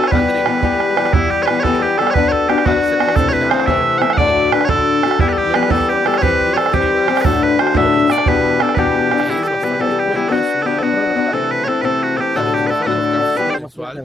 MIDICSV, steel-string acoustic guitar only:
0, 0, Header, 1, 2, 480
1, 0, Start_track
1, 0, Key_signature, 1, "minor"
1, 0, Tempo, 339943
1, 168, Time_signature, 6, 3, 24, 8
1, 19191, End_track
2, 0, Start_track
2, 0, Title_t, "Steel-string acoustic guitar"
2, 0, Program_c, 0, 25
2, 0, Note_on_c, 0, 59, 56
2, 0, Note_on_c, 0, 62, 60
2, 0, Note_on_c, 0, 66, 66
2, 0, Note_on_c, 0, 71, 62
2, 154, Note_off_c, 0, 59, 0
2, 160, Note_on_c, 0, 52, 53
2, 164, Note_off_c, 0, 62, 0
2, 168, Note_off_c, 0, 66, 0
2, 169, Note_on_c, 0, 55, 74
2, 174, Note_on_c, 0, 59, 74
2, 184, Note_off_c, 0, 71, 0
2, 189, Note_on_c, 0, 67, 77
2, 635, Note_off_c, 0, 52, 0
2, 648, Note_off_c, 0, 55, 0
2, 652, Note_on_c, 0, 52, 55
2, 663, Note_off_c, 0, 67, 0
2, 664, Note_on_c, 0, 55, 55
2, 671, Note_off_c, 0, 59, 0
2, 677, Note_on_c, 0, 59, 64
2, 688, Note_on_c, 0, 67, 62
2, 871, Note_off_c, 0, 52, 0
2, 874, Note_off_c, 0, 55, 0
2, 888, Note_on_c, 0, 52, 59
2, 889, Note_off_c, 0, 59, 0
2, 890, Note_off_c, 0, 67, 0
2, 891, Note_on_c, 0, 55, 72
2, 906, Note_on_c, 0, 59, 71
2, 907, Note_on_c, 0, 67, 84
2, 1344, Note_off_c, 0, 52, 0
2, 1351, Note_off_c, 0, 55, 0
2, 1361, Note_on_c, 0, 52, 56
2, 1368, Note_on_c, 0, 55, 64
2, 1378, Note_off_c, 0, 67, 0
2, 1379, Note_off_c, 0, 59, 0
2, 1385, Note_on_c, 0, 59, 67
2, 1394, Note_on_c, 0, 67, 69
2, 1576, Note_off_c, 0, 52, 0
2, 1593, Note_on_c, 0, 52, 68
2, 1595, Note_off_c, 0, 55, 0
2, 1604, Note_off_c, 0, 59, 0
2, 1604, Note_off_c, 0, 67, 0
2, 1612, Note_on_c, 0, 55, 67
2, 1621, Note_on_c, 0, 59, 68
2, 1621, Note_on_c, 0, 67, 70
2, 2071, Note_off_c, 0, 52, 0
2, 2085, Note_off_c, 0, 55, 0
2, 2088, Note_on_c, 0, 52, 57
2, 2096, Note_off_c, 0, 59, 0
2, 2097, Note_off_c, 0, 67, 0
2, 2101, Note_on_c, 0, 55, 58
2, 2126, Note_on_c, 0, 59, 61
2, 2127, Note_on_c, 0, 67, 66
2, 2312, Note_off_c, 0, 52, 0
2, 2320, Note_off_c, 0, 55, 0
2, 2329, Note_on_c, 0, 52, 76
2, 2335, Note_off_c, 0, 59, 0
2, 2337, Note_on_c, 0, 55, 66
2, 2341, Note_off_c, 0, 67, 0
2, 2352, Note_on_c, 0, 59, 80
2, 2359, Note_on_c, 0, 67, 79
2, 2795, Note_off_c, 0, 52, 0
2, 2812, Note_on_c, 0, 52, 56
2, 2814, Note_off_c, 0, 55, 0
2, 2821, Note_off_c, 0, 59, 0
2, 2824, Note_off_c, 0, 67, 0
2, 2831, Note_on_c, 0, 55, 66
2, 2839, Note_on_c, 0, 59, 56
2, 2851, Note_on_c, 0, 67, 63
2, 3025, Note_off_c, 0, 59, 0
2, 3036, Note_off_c, 0, 52, 0
2, 3041, Note_on_c, 0, 59, 61
2, 3046, Note_off_c, 0, 55, 0
2, 3051, Note_on_c, 0, 62, 61
2, 3059, Note_on_c, 0, 66, 64
2, 3062, Note_off_c, 0, 67, 0
2, 3067, Note_on_c, 0, 71, 67
2, 3493, Note_off_c, 0, 59, 0
2, 3510, Note_on_c, 0, 59, 60
2, 3511, Note_off_c, 0, 62, 0
2, 3520, Note_off_c, 0, 66, 0
2, 3528, Note_on_c, 0, 62, 62
2, 3533, Note_off_c, 0, 71, 0
2, 3536, Note_on_c, 0, 66, 67
2, 3550, Note_on_c, 0, 71, 56
2, 3727, Note_off_c, 0, 59, 0
2, 3744, Note_on_c, 0, 59, 61
2, 3745, Note_off_c, 0, 62, 0
2, 3754, Note_off_c, 0, 66, 0
2, 3762, Note_on_c, 0, 62, 64
2, 3763, Note_off_c, 0, 71, 0
2, 3771, Note_on_c, 0, 66, 73
2, 3780, Note_on_c, 0, 71, 69
2, 4206, Note_off_c, 0, 59, 0
2, 4223, Note_on_c, 0, 59, 49
2, 4225, Note_off_c, 0, 62, 0
2, 4235, Note_off_c, 0, 66, 0
2, 4242, Note_on_c, 0, 62, 55
2, 4248, Note_off_c, 0, 71, 0
2, 4252, Note_on_c, 0, 66, 56
2, 4265, Note_on_c, 0, 71, 61
2, 4466, Note_off_c, 0, 59, 0
2, 4472, Note_on_c, 0, 48, 63
2, 4475, Note_off_c, 0, 62, 0
2, 4478, Note_on_c, 0, 52, 52
2, 4480, Note_off_c, 0, 66, 0
2, 4486, Note_on_c, 0, 60, 58
2, 4487, Note_off_c, 0, 71, 0
2, 4493, Note_on_c, 0, 57, 73
2, 4499, Note_on_c, 0, 64, 73
2, 4924, Note_off_c, 0, 52, 0
2, 4940, Note_on_c, 0, 52, 59
2, 4944, Note_off_c, 0, 60, 0
2, 4957, Note_off_c, 0, 57, 0
2, 4958, Note_off_c, 0, 48, 0
2, 4961, Note_on_c, 0, 60, 69
2, 4971, Note_off_c, 0, 64, 0
2, 4973, Note_on_c, 0, 57, 61
2, 4988, Note_on_c, 0, 64, 63
2, 5183, Note_off_c, 0, 52, 0
2, 5193, Note_off_c, 0, 60, 0
2, 5193, Note_on_c, 0, 48, 69
2, 5200, Note_off_c, 0, 57, 0
2, 5200, Note_on_c, 0, 52, 77
2, 5202, Note_off_c, 0, 64, 0
2, 5211, Note_on_c, 0, 60, 68
2, 5219, Note_on_c, 0, 57, 70
2, 5219, Note_on_c, 0, 64, 68
2, 5640, Note_off_c, 0, 52, 0
2, 5657, Note_on_c, 0, 52, 63
2, 5662, Note_off_c, 0, 60, 0
2, 5669, Note_off_c, 0, 57, 0
2, 5677, Note_off_c, 0, 48, 0
2, 5679, Note_on_c, 0, 60, 58
2, 5685, Note_off_c, 0, 64, 0
2, 5686, Note_on_c, 0, 57, 66
2, 5702, Note_on_c, 0, 64, 60
2, 5900, Note_off_c, 0, 52, 0
2, 5905, Note_off_c, 0, 57, 0
2, 5909, Note_on_c, 0, 38, 71
2, 5911, Note_on_c, 0, 45, 57
2, 5912, Note_off_c, 0, 60, 0
2, 5916, Note_on_c, 0, 50, 78
2, 5922, Note_on_c, 0, 57, 70
2, 5923, Note_off_c, 0, 64, 0
2, 5923, Note_on_c, 0, 62, 73
2, 5932, Note_on_c, 0, 66, 77
2, 6359, Note_off_c, 0, 50, 0
2, 6372, Note_off_c, 0, 57, 0
2, 6376, Note_on_c, 0, 50, 50
2, 6388, Note_off_c, 0, 62, 0
2, 6389, Note_on_c, 0, 57, 58
2, 6394, Note_off_c, 0, 38, 0
2, 6395, Note_off_c, 0, 45, 0
2, 6395, Note_off_c, 0, 66, 0
2, 6405, Note_on_c, 0, 62, 61
2, 6412, Note_on_c, 0, 66, 58
2, 6604, Note_on_c, 0, 38, 57
2, 6606, Note_off_c, 0, 50, 0
2, 6609, Note_off_c, 0, 57, 0
2, 6618, Note_off_c, 0, 62, 0
2, 6619, Note_off_c, 0, 66, 0
2, 6619, Note_on_c, 0, 45, 61
2, 6623, Note_on_c, 0, 50, 70
2, 6626, Note_on_c, 0, 57, 61
2, 6635, Note_on_c, 0, 62, 67
2, 6636, Note_on_c, 0, 66, 62
2, 7081, Note_off_c, 0, 50, 0
2, 7098, Note_off_c, 0, 57, 0
2, 7098, Note_on_c, 0, 50, 57
2, 7101, Note_off_c, 0, 38, 0
2, 7109, Note_off_c, 0, 45, 0
2, 7109, Note_off_c, 0, 62, 0
2, 7115, Note_on_c, 0, 57, 54
2, 7117, Note_off_c, 0, 66, 0
2, 7126, Note_on_c, 0, 62, 58
2, 7138, Note_on_c, 0, 66, 61
2, 7336, Note_off_c, 0, 50, 0
2, 7342, Note_on_c, 0, 52, 56
2, 7343, Note_off_c, 0, 57, 0
2, 7348, Note_on_c, 0, 55, 56
2, 7353, Note_off_c, 0, 62, 0
2, 7359, Note_off_c, 0, 66, 0
2, 7364, Note_on_c, 0, 59, 72
2, 7374, Note_on_c, 0, 67, 68
2, 7810, Note_off_c, 0, 52, 0
2, 7815, Note_off_c, 0, 55, 0
2, 7827, Note_on_c, 0, 52, 56
2, 7831, Note_off_c, 0, 59, 0
2, 7832, Note_on_c, 0, 55, 65
2, 7845, Note_off_c, 0, 67, 0
2, 7848, Note_on_c, 0, 59, 68
2, 7861, Note_on_c, 0, 67, 66
2, 8038, Note_off_c, 0, 52, 0
2, 8049, Note_off_c, 0, 55, 0
2, 8055, Note_on_c, 0, 52, 68
2, 8059, Note_off_c, 0, 59, 0
2, 8065, Note_off_c, 0, 67, 0
2, 8066, Note_on_c, 0, 55, 70
2, 8076, Note_on_c, 0, 59, 70
2, 8081, Note_on_c, 0, 67, 72
2, 8517, Note_off_c, 0, 52, 0
2, 8534, Note_on_c, 0, 52, 53
2, 8535, Note_off_c, 0, 55, 0
2, 8546, Note_off_c, 0, 59, 0
2, 8552, Note_on_c, 0, 55, 58
2, 8559, Note_off_c, 0, 67, 0
2, 8563, Note_on_c, 0, 59, 55
2, 8574, Note_on_c, 0, 67, 68
2, 8752, Note_off_c, 0, 52, 0
2, 8765, Note_off_c, 0, 55, 0
2, 8769, Note_on_c, 0, 52, 74
2, 8776, Note_off_c, 0, 67, 0
2, 8782, Note_on_c, 0, 55, 55
2, 8785, Note_off_c, 0, 59, 0
2, 8791, Note_on_c, 0, 60, 61
2, 8793, Note_on_c, 0, 67, 70
2, 9243, Note_off_c, 0, 52, 0
2, 9257, Note_off_c, 0, 55, 0
2, 9260, Note_on_c, 0, 52, 56
2, 9273, Note_off_c, 0, 60, 0
2, 9274, Note_off_c, 0, 67, 0
2, 9274, Note_on_c, 0, 55, 64
2, 9293, Note_on_c, 0, 60, 61
2, 9302, Note_on_c, 0, 67, 69
2, 9468, Note_off_c, 0, 52, 0
2, 9481, Note_off_c, 0, 55, 0
2, 9485, Note_on_c, 0, 52, 66
2, 9493, Note_off_c, 0, 67, 0
2, 9497, Note_off_c, 0, 60, 0
2, 9498, Note_on_c, 0, 55, 66
2, 9510, Note_on_c, 0, 67, 83
2, 9514, Note_on_c, 0, 60, 62
2, 9969, Note_off_c, 0, 52, 0
2, 9979, Note_off_c, 0, 55, 0
2, 9986, Note_on_c, 0, 52, 55
2, 9993, Note_off_c, 0, 67, 0
2, 9994, Note_off_c, 0, 60, 0
2, 9996, Note_on_c, 0, 55, 57
2, 10015, Note_on_c, 0, 60, 66
2, 10021, Note_on_c, 0, 67, 59
2, 10221, Note_on_c, 0, 38, 59
2, 10222, Note_off_c, 0, 52, 0
2, 10227, Note_off_c, 0, 55, 0
2, 10236, Note_off_c, 0, 60, 0
2, 10236, Note_on_c, 0, 45, 59
2, 10240, Note_off_c, 0, 67, 0
2, 10243, Note_on_c, 0, 50, 65
2, 10248, Note_on_c, 0, 57, 65
2, 10249, Note_on_c, 0, 62, 67
2, 10249, Note_on_c, 0, 66, 63
2, 10692, Note_off_c, 0, 50, 0
2, 10708, Note_off_c, 0, 38, 0
2, 10708, Note_on_c, 0, 50, 64
2, 10710, Note_off_c, 0, 57, 0
2, 10716, Note_off_c, 0, 45, 0
2, 10717, Note_off_c, 0, 62, 0
2, 10722, Note_off_c, 0, 66, 0
2, 10727, Note_on_c, 0, 57, 67
2, 10734, Note_on_c, 0, 62, 70
2, 10746, Note_on_c, 0, 66, 74
2, 10938, Note_on_c, 0, 38, 67
2, 10940, Note_off_c, 0, 57, 0
2, 10944, Note_off_c, 0, 50, 0
2, 10950, Note_off_c, 0, 62, 0
2, 10952, Note_on_c, 0, 45, 79
2, 10955, Note_off_c, 0, 66, 0
2, 10957, Note_on_c, 0, 57, 88
2, 10958, Note_on_c, 0, 50, 70
2, 10967, Note_on_c, 0, 62, 67
2, 10972, Note_on_c, 0, 66, 78
2, 11416, Note_off_c, 0, 50, 0
2, 11427, Note_off_c, 0, 38, 0
2, 11428, Note_off_c, 0, 57, 0
2, 11433, Note_on_c, 0, 50, 55
2, 11434, Note_off_c, 0, 45, 0
2, 11442, Note_off_c, 0, 62, 0
2, 11444, Note_off_c, 0, 66, 0
2, 11445, Note_on_c, 0, 57, 62
2, 11460, Note_on_c, 0, 62, 63
2, 11466, Note_on_c, 0, 66, 62
2, 11661, Note_on_c, 0, 40, 64
2, 11666, Note_off_c, 0, 50, 0
2, 11670, Note_on_c, 0, 47, 74
2, 11672, Note_off_c, 0, 57, 0
2, 11672, Note_off_c, 0, 62, 0
2, 11675, Note_on_c, 0, 52, 58
2, 11683, Note_off_c, 0, 66, 0
2, 11685, Note_on_c, 0, 59, 67
2, 11689, Note_on_c, 0, 62, 74
2, 11692, Note_on_c, 0, 67, 62
2, 12130, Note_off_c, 0, 52, 0
2, 12147, Note_on_c, 0, 52, 55
2, 12149, Note_off_c, 0, 40, 0
2, 12153, Note_off_c, 0, 62, 0
2, 12154, Note_off_c, 0, 47, 0
2, 12155, Note_off_c, 0, 59, 0
2, 12161, Note_on_c, 0, 59, 67
2, 12165, Note_off_c, 0, 67, 0
2, 12170, Note_on_c, 0, 62, 59
2, 12191, Note_on_c, 0, 67, 70
2, 12382, Note_off_c, 0, 59, 0
2, 12384, Note_off_c, 0, 52, 0
2, 12384, Note_on_c, 0, 40, 59
2, 12386, Note_off_c, 0, 62, 0
2, 12388, Note_off_c, 0, 67, 0
2, 12390, Note_on_c, 0, 47, 73
2, 12399, Note_on_c, 0, 59, 75
2, 12400, Note_on_c, 0, 52, 72
2, 12403, Note_on_c, 0, 62, 69
2, 12405, Note_on_c, 0, 67, 71
2, 12853, Note_off_c, 0, 52, 0
2, 12870, Note_on_c, 0, 52, 57
2, 12872, Note_off_c, 0, 40, 0
2, 12875, Note_off_c, 0, 47, 0
2, 12881, Note_off_c, 0, 59, 0
2, 12881, Note_off_c, 0, 62, 0
2, 12883, Note_off_c, 0, 67, 0
2, 12887, Note_on_c, 0, 59, 53
2, 12901, Note_on_c, 0, 62, 60
2, 12907, Note_on_c, 0, 67, 56
2, 13091, Note_off_c, 0, 52, 0
2, 13103, Note_off_c, 0, 59, 0
2, 13108, Note_on_c, 0, 52, 50
2, 13109, Note_on_c, 0, 55, 58
2, 13115, Note_off_c, 0, 62, 0
2, 13116, Note_off_c, 0, 67, 0
2, 13120, Note_on_c, 0, 59, 49
2, 13133, Note_on_c, 0, 67, 56
2, 13570, Note_off_c, 0, 52, 0
2, 13582, Note_off_c, 0, 55, 0
2, 13587, Note_on_c, 0, 52, 47
2, 13591, Note_off_c, 0, 59, 0
2, 13599, Note_on_c, 0, 55, 60
2, 13607, Note_off_c, 0, 67, 0
2, 13607, Note_on_c, 0, 59, 54
2, 13623, Note_on_c, 0, 67, 62
2, 13803, Note_off_c, 0, 52, 0
2, 13815, Note_off_c, 0, 55, 0
2, 13820, Note_on_c, 0, 52, 47
2, 13823, Note_off_c, 0, 59, 0
2, 13826, Note_off_c, 0, 67, 0
2, 13832, Note_on_c, 0, 55, 64
2, 13840, Note_on_c, 0, 59, 58
2, 13843, Note_on_c, 0, 67, 68
2, 14294, Note_off_c, 0, 52, 0
2, 14302, Note_off_c, 0, 55, 0
2, 14311, Note_on_c, 0, 52, 56
2, 14319, Note_on_c, 0, 55, 50
2, 14322, Note_off_c, 0, 59, 0
2, 14324, Note_off_c, 0, 67, 0
2, 14340, Note_on_c, 0, 59, 52
2, 14352, Note_on_c, 0, 67, 56
2, 14525, Note_off_c, 0, 59, 0
2, 14536, Note_off_c, 0, 52, 0
2, 14542, Note_on_c, 0, 59, 61
2, 14550, Note_off_c, 0, 55, 0
2, 14555, Note_on_c, 0, 62, 53
2, 14560, Note_off_c, 0, 67, 0
2, 14561, Note_on_c, 0, 66, 63
2, 14566, Note_on_c, 0, 71, 68
2, 15020, Note_off_c, 0, 59, 0
2, 15032, Note_off_c, 0, 62, 0
2, 15037, Note_on_c, 0, 59, 52
2, 15039, Note_off_c, 0, 66, 0
2, 15046, Note_off_c, 0, 71, 0
2, 15049, Note_on_c, 0, 62, 53
2, 15056, Note_on_c, 0, 66, 57
2, 15075, Note_on_c, 0, 71, 50
2, 15257, Note_off_c, 0, 59, 0
2, 15266, Note_off_c, 0, 62, 0
2, 15274, Note_on_c, 0, 59, 59
2, 15275, Note_off_c, 0, 66, 0
2, 15283, Note_on_c, 0, 62, 64
2, 15285, Note_off_c, 0, 71, 0
2, 15292, Note_on_c, 0, 66, 60
2, 15302, Note_on_c, 0, 71, 56
2, 15729, Note_off_c, 0, 59, 0
2, 15746, Note_on_c, 0, 59, 49
2, 15747, Note_off_c, 0, 62, 0
2, 15764, Note_off_c, 0, 71, 0
2, 15764, Note_on_c, 0, 62, 56
2, 15765, Note_off_c, 0, 66, 0
2, 15781, Note_on_c, 0, 71, 57
2, 15782, Note_on_c, 0, 66, 51
2, 15988, Note_off_c, 0, 59, 0
2, 15990, Note_on_c, 0, 48, 54
2, 15993, Note_off_c, 0, 62, 0
2, 15993, Note_on_c, 0, 52, 56
2, 15998, Note_on_c, 0, 60, 60
2, 16007, Note_off_c, 0, 66, 0
2, 16007, Note_off_c, 0, 71, 0
2, 16013, Note_on_c, 0, 57, 59
2, 16016, Note_on_c, 0, 64, 54
2, 16447, Note_off_c, 0, 52, 0
2, 16461, Note_off_c, 0, 60, 0
2, 16464, Note_on_c, 0, 52, 51
2, 16473, Note_off_c, 0, 57, 0
2, 16477, Note_on_c, 0, 60, 59
2, 16481, Note_off_c, 0, 48, 0
2, 16490, Note_off_c, 0, 64, 0
2, 16490, Note_on_c, 0, 57, 63
2, 16507, Note_on_c, 0, 64, 62
2, 16690, Note_off_c, 0, 52, 0
2, 16698, Note_on_c, 0, 48, 57
2, 16703, Note_off_c, 0, 60, 0
2, 16704, Note_off_c, 0, 57, 0
2, 16707, Note_on_c, 0, 52, 60
2, 16708, Note_off_c, 0, 64, 0
2, 16720, Note_on_c, 0, 60, 55
2, 16721, Note_on_c, 0, 57, 67
2, 16725, Note_on_c, 0, 64, 72
2, 17180, Note_off_c, 0, 52, 0
2, 17193, Note_off_c, 0, 60, 0
2, 17196, Note_off_c, 0, 48, 0
2, 17197, Note_on_c, 0, 52, 46
2, 17202, Note_off_c, 0, 57, 0
2, 17209, Note_off_c, 0, 64, 0
2, 17210, Note_on_c, 0, 60, 47
2, 17219, Note_on_c, 0, 57, 53
2, 17239, Note_on_c, 0, 64, 48
2, 17437, Note_off_c, 0, 52, 0
2, 17443, Note_off_c, 0, 60, 0
2, 17444, Note_off_c, 0, 57, 0
2, 17447, Note_on_c, 0, 38, 52
2, 17450, Note_on_c, 0, 45, 65
2, 17455, Note_on_c, 0, 50, 61
2, 17457, Note_off_c, 0, 64, 0
2, 17461, Note_on_c, 0, 57, 50
2, 17468, Note_on_c, 0, 62, 53
2, 17470, Note_on_c, 0, 66, 52
2, 17923, Note_off_c, 0, 50, 0
2, 17931, Note_off_c, 0, 38, 0
2, 17932, Note_off_c, 0, 45, 0
2, 17937, Note_off_c, 0, 57, 0
2, 17940, Note_on_c, 0, 50, 51
2, 17941, Note_off_c, 0, 62, 0
2, 17942, Note_off_c, 0, 66, 0
2, 17958, Note_on_c, 0, 57, 44
2, 17966, Note_on_c, 0, 62, 65
2, 17976, Note_on_c, 0, 66, 67
2, 18142, Note_off_c, 0, 50, 0
2, 18148, Note_on_c, 0, 38, 50
2, 18151, Note_off_c, 0, 57, 0
2, 18156, Note_on_c, 0, 45, 58
2, 18159, Note_on_c, 0, 50, 48
2, 18160, Note_off_c, 0, 62, 0
2, 18160, Note_off_c, 0, 66, 0
2, 18168, Note_on_c, 0, 57, 64
2, 18177, Note_on_c, 0, 62, 57
2, 18177, Note_on_c, 0, 66, 65
2, 18614, Note_off_c, 0, 50, 0
2, 18631, Note_off_c, 0, 57, 0
2, 18631, Note_on_c, 0, 50, 49
2, 18640, Note_off_c, 0, 62, 0
2, 18641, Note_off_c, 0, 38, 0
2, 18645, Note_off_c, 0, 45, 0
2, 18648, Note_on_c, 0, 57, 47
2, 18656, Note_off_c, 0, 66, 0
2, 18657, Note_on_c, 0, 62, 57
2, 18672, Note_on_c, 0, 66, 52
2, 18874, Note_off_c, 0, 50, 0
2, 18881, Note_on_c, 0, 52, 53
2, 18882, Note_off_c, 0, 57, 0
2, 18887, Note_off_c, 0, 62, 0
2, 18894, Note_off_c, 0, 66, 0
2, 18894, Note_on_c, 0, 55, 61
2, 18901, Note_on_c, 0, 59, 64
2, 18906, Note_on_c, 0, 67, 63
2, 19191, Note_off_c, 0, 52, 0
2, 19191, Note_off_c, 0, 55, 0
2, 19191, Note_off_c, 0, 59, 0
2, 19191, Note_off_c, 0, 67, 0
2, 19191, End_track
0, 0, End_of_file